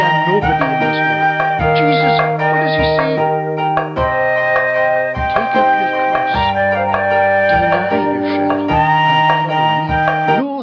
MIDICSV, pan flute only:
0, 0, Header, 1, 2, 480
1, 0, Start_track
1, 0, Tempo, 788436
1, 978, Time_signature, 3, 2, 24, 8
1, 6350, End_track
2, 0, Start_track
2, 0, Title_t, "Pan flute"
2, 0, Program_c, 0, 75
2, 0, Note_on_c, 0, 75, 99
2, 229, Note_off_c, 0, 75, 0
2, 263, Note_on_c, 0, 75, 84
2, 982, Note_on_c, 0, 70, 84
2, 991, Note_off_c, 0, 75, 0
2, 1460, Note_off_c, 0, 70, 0
2, 1467, Note_on_c, 0, 70, 68
2, 2158, Note_off_c, 0, 70, 0
2, 2419, Note_on_c, 0, 72, 79
2, 3114, Note_off_c, 0, 72, 0
2, 3138, Note_on_c, 0, 75, 86
2, 3866, Note_on_c, 0, 79, 90
2, 3875, Note_off_c, 0, 75, 0
2, 3982, Note_off_c, 0, 79, 0
2, 3986, Note_on_c, 0, 74, 72
2, 4110, Note_on_c, 0, 72, 74
2, 4119, Note_off_c, 0, 74, 0
2, 4174, Note_off_c, 0, 72, 0
2, 4178, Note_on_c, 0, 79, 52
2, 4219, Note_on_c, 0, 74, 84
2, 4229, Note_off_c, 0, 79, 0
2, 5057, Note_off_c, 0, 74, 0
2, 5294, Note_on_c, 0, 75, 99
2, 5750, Note_off_c, 0, 75, 0
2, 5775, Note_on_c, 0, 75, 86
2, 5998, Note_off_c, 0, 75, 0
2, 6020, Note_on_c, 0, 75, 86
2, 6350, Note_off_c, 0, 75, 0
2, 6350, End_track
0, 0, End_of_file